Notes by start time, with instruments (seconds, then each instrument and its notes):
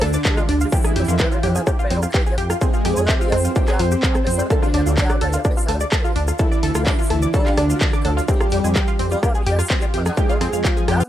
Already playing: supersaw synth D3 D4
0.01 detuned saw bass D2, synth arpeggio sound A4 A5, cross-stick, open hi-hat
0.13 synth arpeggio sound D5 D6, cabasa
0.25 synth arpeggio sound A4 A5, kick, clap, cabasa
0.37 synth arpeggio sound F4 F5, cross-stick, cabasa
0.49 detuned saw bass D2, synth arpeggio sound D4 D5, open hi-hat
0.61 synth arpeggio sound F4 F5, cabasa
0.72 supersaw synth E3 E4, synth arpeggio sound G4 G5, kick, cabasa
0.84 synth arpeggio sound G#4 G#5, cross-stick, cabasa
0.96 detuned saw bass F2, synth arpeggio sound G4 G5, open hi-hat
1.08 detuned saw bass F2, synth arpeggio sound F4 F5, cabasa
1.19 synth arpeggio sound C4 C5, kick, cross-stick, clap, cabasa
1.32 synth arpeggio sound F4 F5, cabasa
1.43 detuned saw bass F2, synth arpeggio sound G4 G5, open hi-hat
1.55 synth arpeggio sound G#4 G#5, cabasa
1.67 synth arpeggio sound G4 G5, kick, cross-stick, cabasa
1.79 synth arpeggio sound F4 F5, cabasa
1.90 detuned saw bass F2, synth arpeggio sound C4 C5, open hi-hat
2.02 synth arpeggio sound F4 F5, cross-stick, cabasa
2.14 synth arpeggio sound G4 G5, kick, clap, cabasa
2.26 synth arpeggio sound G#4 G#5, cabasa
2.38 detuned saw bass F2, synth arpeggio sound G4 G5, open hi-hat
2.50 synth arpeggio sound F4 F5, cross-stick, cabasa
2.61 supersaw synth G#3 G#4, synth arpeggio sound C4 C5, kick, cabasa
2.73 synth arpeggio sound F4 F5, cabasa
2.85 detuned saw bass F2, synth arpeggio sound G4 G5, cross-stick, open hi-hat
2.96 detuned saw bass F2, synth arpeggio sound G#4 G#5, cabasa
3.09 supersaw synth C4 C5, synth arpeggio sound G4 G5, kick, clap, cabasa
3.21 synth arpeggio sound F4 F5, cabasa
3.32 detuned saw bass F2, synth arpeggio sound C4 C5, cross-stick, open hi-hat
3.44 synth arpeggio sound F4 F5, cabasa
3.56 supersaw synth C4 C5, synth arpeggio sound G4 G5, kick, cabasa
3.67 synth arpeggio sound G#4 G#5, cross-stick, clap, cabasa
3.79 detuned saw bass F2, synth arpeggio sound F4 F5, open hi-hat
3.91 synth arpeggio sound G4 G5, cabasa
4.03 synth arpeggio sound G#4 G#5, kick, clap, cabasa
4.15 synth arpeggio sound C4 C5, cross-stick, cabasa
4.27 detuned saw bass F2, synth arpeggio sound C4 C5, open hi-hat
4.39 synth arpeggio sound C4 C5, cabasa
4.50 supersaw synth D3 D4, synth arpeggio sound A4 A5, kick, cabasa
4.62 synth arpeggio sound F4 F5, cross-stick, cabasa
4.74 detuned saw bass D2, synth arpeggio sound D4 D5, open hi-hat
4.86 detuned saw bass D2, synth arpeggio sound F4 F5, cabasa
4.98 synth arpeggio sound A4 A5, kick, clap, cabasa
5.10 synth arpeggio sound D5 D6, cross-stick, cabasa
5.21 detuned saw bass D2, synth arpeggio sound A4 A5, open hi-hat
5.33 synth arpeggio sound F4 F5, cabasa
5.44 synth arpeggio sound D4 D5, kick, cross-stick, cabasa
5.57 synth arpeggio sound F4 F5, cabasa
5.68 detuned saw bass D2, synth arpeggio sound A4 A5, open hi-hat
5.80 synth arpeggio sound D5 D6, cabasa
5.92 synth arpeggio sound A4 A5, kick, cross-stick, clap, cabasa
6.04 synth arpeggio sound F4 F5, cabasa
6.16 detuned saw bass D2, synth arpeggio sound D4 D5, open hi-hat
6.28 synth arpeggio sound F4 F5, cross-stick, cabasa
6.39 supersaw synth E3 E4, synth arpeggio sound A4 A5, kick, cabasa
6.52 synth arpeggio sound D5 D6, cabasa
6.63 detuned saw bass D2, synth arpeggio sound A4 A5, open hi-hat
6.75 detuned saw bass D2, synth arpeggio sound F4 F5, cross-stick, cabasa
6.87 supersaw synth E3 E4, synth arpeggio sound D4 D5, kick, clap, cabasa
6.99 synth arpeggio sound F4 F5, cabasa
7.10 detuned saw bass D2, synth arpeggio sound A4 A5, cross-stick, open hi-hat
7.22 synth arpeggio sound D5 D6, cabasa
7.34 supersaw synth D3 D4, synth arpeggio sound A4 A5, kick, cabasa
7.46 synth arpeggio sound F4 F5, clap, cabasa
7.57 detuned saw bass D2, synth arpeggio sound D4 D5, cross-stick, open hi-hat
7.70 synth arpeggio sound F4 F5, cabasa
7.81 synth arpeggio sound A4 A5, kick, clap, cabasa
7.93 synth arpeggio sound D5 D6, cross-stick, cabasa
8.05 detuned saw bass D2, synth arpeggio sound A4 A5, open hi-hat
8.17 synth arpeggio sound F4 F5, cabasa
8.28 supersaw synth G3 G4, synth arpeggio sound C4 C5, kick, cabasa
8.41 synth arpeggio sound F4 F5, cross-stick, cabasa
8.52 detuned saw bass F2, synth arpeggio sound G4 G5, open hi-hat
8.64 detuned saw bass F2, synth arpeggio sound G#4 G#5, cabasa
8.76 synth arpeggio sound G4 G5, kick, cross-stick, clap, cabasa
8.88 synth arpeggio sound F4 F5, cabasa
8.99 detuned saw bass F2, synth arpeggio sound C4 C5, open hi-hat
9.11 synth arpeggio sound F4 F5, cabasa
9.23 synth arpeggio sound G4 G5, kick, cross-stick, cabasa
9.35 synth arpeggio sound G#4 G#5, cabasa
9.46 detuned saw bass F2, synth arpeggio sound G4 G5, open hi-hat
9.59 synth arpeggio sound F4 F5, cross-stick, cabasa
9.70 synth arpeggio sound C4 C5, kick, clap, cabasa
9.82 synth arpeggio sound F4 F5, cabasa
9.94 detuned saw bass F2, synth arpeggio sound G4 G5, open hi-hat
10.06 synth arpeggio sound G#4 G#5, cross-stick, cabasa
10.17 supersaw synth G#3 G#4, synth arpeggio sound G4 G5, kick, cabasa
10.29 synth arpeggio sound F4 F5, cabasa
10.41 detuned saw bass F2, synth arpeggio sound C4 C5, cross-stick, open hi-hat
10.53 detuned saw bass F2, synth arpeggio sound F4 F5, cabasa
10.64 supersaw synth F3 F4, synth arpeggio sound G4 G5, kick, clap, cabasa
10.77 synth arpeggio sound G#4 G#5, cabasa
10.88 detuned saw bass F2, synth arpeggio sound G4 G5, cross-stick, open hi-hat
11.00 synth arpeggio sound F4 F5, cabasa